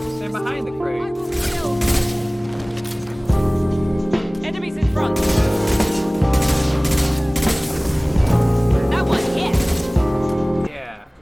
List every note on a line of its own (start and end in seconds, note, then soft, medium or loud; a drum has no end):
0.00 1.59 C3 soft
0.00 1.59 A#3 soft
0.00 1.60 D#4 medium
0.00 0.41 A4 medium
0.39 0.81 G4 medium
0.80 1.63 F4 medium
1.64 2.24 A#2 medium
1.64 2.24 G#3 medium
1.64 2.24 C#4 medium
1.64 2.85 F4 medium
3.28 3.94 F1 medium
3.28 4.85 F3 medium
3.28 4.85 G#3 medium
3.28 4.86 C4 medium
3.28 4.86 D#4 medium
3.28 kick loud
3.28 shaker medium
3.33 4.87 G4 loud
3.55 shaker soft
3.58 shaker soft
3.71 closed hi-hat medium
3.71 shaker soft
3.99 shaker medium
4.11 snare loud
4.11 shaker medium
4.40 shaker medium
4.42 shaker soft
4.53 closed hi-hat medium
4.53 shaker soft
4.81 5.35 G1 medium
4.81 kick medium
4.81 shaker soft
4.96 5.35 F3 medium
4.96 5.35 G#3 medium
4.96 5.36 C4 medium
4.96 5.36 D#4 medium
4.96 5.37 G4 medium
4.96 shaker medium
5.20 shaker soft
5.23 shaker soft
5.37 5.77 G#1 medium
5.37 6.21 F3 medium
5.37 6.21 G#3 medium
5.37 6.21 C4 medium
5.37 6.22 D#4 medium
5.37 kick medium
5.37 closed hi-hat medium
5.37 shaker soft
5.41 6.23 A#4 medium
5.65 shaker soft
5.79 snare loud
5.79 shaker medium
5.82 shaker medium
6.06 shaker soft
6.09 shaker soft
6.20 7.28 C2 medium
6.20 7.76 D#3 medium
6.20 7.77 A#3 medium
6.20 7.77 C4 medium
6.20 7.78 D4 medium
6.20 7.78 G4 loud
6.20 kick loud
6.20 closed hi-hat medium
6.20 shaker medium
6.49 shaker soft
6.62 shaker medium
6.89 shaker soft
6.92 shaker soft
7.05 closed hi-hat medium
7.05 shaker soft
7.33 shaker soft
7.44 snare loud
7.44 shaker medium
7.73 shaker soft
7.75 shaker soft
7.87 closed hi-hat medium
7.87 shaker soft
8.14 8.29 A1 medium
8.14 kick medium
8.14 shaker medium
8.28 8.71 A#1 loud
8.28 8.68 F3 medium
8.28 8.68 A#3 medium
8.28 8.69 C4 medium
8.28 8.69 C#4 medium
8.28 shaker medium
8.32 8.70 G#4 loud
8.53 shaker soft
8.56 shaker soft
8.70 9.10 C2 medium
8.70 9.87 F3 medium
8.70 9.88 A#3 medium
8.70 9.88 C4 medium
8.70 kick medium
8.70 closed hi-hat medium
8.70 shaker soft
8.74 9.89 C#4 medium
8.74 9.89 G4 medium
8.96 shaker soft
8.98 shaker soft
9.12 snare loud
9.12 shaker medium
9.15 shaker medium
9.39 shaker soft
9.41 9.55 A#4 medium
9.41 shaker soft
9.54 9.79 D#2 medium
9.54 9.81 C#5 medium
9.54 kick medium
9.54 closed hi-hat medium
9.54 shaker medium
9.81 10.22 C5 medium
9.81 shaker soft
9.94 10.61 F1 medium
9.94 10.67 F3 medium
9.94 10.67 G#3 medium
9.94 10.67 C4 medium
9.94 kick loud
9.94 shaker medium
9.99 10.67 D#4 medium
9.99 10.67 G4 loud
10.22 shaker soft
10.37 closed hi-hat medium
10.37 shaker soft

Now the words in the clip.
Stand behind the crate. I will rebuild. Enemies in front. That one hit. Yeah.